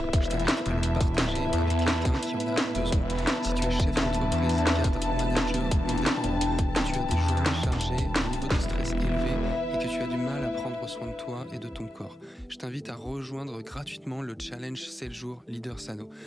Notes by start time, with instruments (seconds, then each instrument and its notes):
Already playing: detuned saw bass E1, analog synth pad B3 E4 E5, string section E4 B4 E5, downlifter
0.13 detuned saw bass E1, analog synth pad A5, kick, closed hi-hat
0.31 closed hi-hat
0.39 closed hi-hat
0.48 snare, closed hi-hat
0.66 detuned saw bass E1, closed hi-hat
0.83 closed hi-hat
1.00 kick, closed hi-hat
1.18 snare, closed hi-hat
1.35 closed hi-hat
1.53 detuned saw bass E2, closed hi-hat
1.70 closed hi-hat
1.79 closed hi-hat
1.88 snare, closed hi-hat
2.05 kick, closed hi-hat
2.14 snare
2.23 closed hi-hat
2.40 closed hi-hat
2.57 snare, closed hi-hat
2.75 detuned saw bass E1, closed hi-hat
2.92 detuned saw bass E1, analog synth pad D4 E5, kick, closed hi-hat
3.10 closed hi-hat
3.19 closed hi-hat
3.27 string section A5, snare, closed hi-hat
3.45 detuned saw bass E1, closed hi-hat
3.62 closed hi-hat
3.80 kick, closed hi-hat
3.97 snare, closed hi-hat
4.06 detuned saw bass D#1
4.14 closed hi-hat
4.32 detuned saw bass E2, closed hi-hat
4.49 closed hi-hat
4.58 closed hi-hat
4.67 snare, closed hi-hat
4.84 detuned saw bass E1, kick, closed hi-hat
5.02 closed hi-hat
5.19 closed hi-hat
5.37 snare, closed hi-hat
5.45 detuned saw bass D#1
5.54 closed hi-hat
5.71 detuned saw bass E1, analog synth pad G5, kick, closed hi-hat
5.89 closed hi-hat
5.98 closed hi-hat
6.06 snare, closed hi-hat
6.24 detuned saw bass E1, closed hi-hat
6.41 closed hi-hat
6.59 kick, closed hi-hat
6.76 snare, closed hi-hat
6.94 closed hi-hat
7.11 detuned saw bass E2, closed hi-hat
7.28 closed hi-hat
7.37 closed hi-hat
7.46 snare, closed hi-hat
7.63 detuned saw bass E1, kick, closed hi-hat
7.72 snare, closed hi-hat
7.81 closed hi-hat
7.98 kick, closed hi-hat
8.16 snare, closed hi-hat
8.33 closed hi-hat
8.42 closed hi-hat
8.50 detuned saw bass E1, analog synth pad B3 E4 E5, string section E4, kick, snare, impact
8.56 string section B4
8.61 string section E5